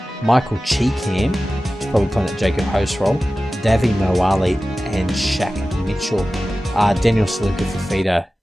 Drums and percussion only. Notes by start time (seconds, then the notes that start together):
0.71 kick, closed hi-hat, crash, cabasa
0.87 closed hi-hat
1.03 closed hi-hat, cabasa
1.18 closed hi-hat, cabasa
1.34 snare, closed hi-hat, cabasa
1.50 closed hi-hat
1.65 kick, open hi-hat, cabasa
1.81 closed hi-hat, cabasa
1.96 kick, closed hi-hat, cabasa
2.12 closed hi-hat
2.28 closed hi-hat, cabasa
2.43 closed hi-hat, cabasa
2.59 snare, closed hi-hat, cabasa
2.75 closed hi-hat
2.90 kick, open hi-hat, cabasa
3.06 closed hi-hat, cabasa
3.21 kick, closed hi-hat, cabasa
3.37 closed hi-hat
3.53 closed hi-hat, cabasa
3.68 closed hi-hat, cabasa
3.84 snare, closed hi-hat, cabasa
3.99 closed hi-hat
4.15 kick, open hi-hat, cabasa
4.31 closed hi-hat, cabasa
4.46 kick, closed hi-hat, cabasa
4.62 closed hi-hat
4.78 kick, closed hi-hat, cabasa
4.93 closed hi-hat, cabasa
5.09 snare, closed hi-hat, cabasa
5.24 closed hi-hat
5.40 open hi-hat, cabasa
5.56 closed hi-hat, cabasa
5.71 kick, closed hi-hat, cabasa
5.87 closed hi-hat
6.03 closed hi-hat, cabasa
6.18 closed hi-hat, cabasa
6.34 snare, closed hi-hat, cabasa
6.50 closed hi-hat
6.65 kick, open hi-hat, cabasa
6.81 closed hi-hat, cabasa
6.96 kick, closed hi-hat, cabasa
7.12 closed hi-hat
7.28 closed hi-hat, cabasa
7.43 closed hi-hat, cabasa
7.59 snare, closed hi-hat, cabasa
7.75 closed hi-hat
7.90 kick, open hi-hat, cabasa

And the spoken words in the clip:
Michael Chee-Kam, who's probably playing that Jacob Host role, Davvy Moale, and Shaq Mitchell. Uh, Daniel Suluka-Fifita